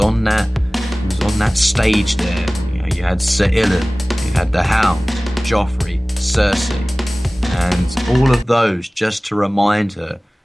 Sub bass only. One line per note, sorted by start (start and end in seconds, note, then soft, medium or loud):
0.02 1.46 B1 medium
1.47 1.82 B1 loud
1.83 2.90 B1 loud
2.91 4.35 B1 loud
4.36 4.71 B1 loud
4.72 5.79 B1 loud
5.80 7.24 B1 loud
7.25 7.60 B1 loud
7.61 8.17 B1 loud
8.15 8.43 F#1 loud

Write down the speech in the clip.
on that who was on that stage there. You know, you had Sir Ilyn, you had the Hounds, Joffrey, Cersei, and all of those just to remind her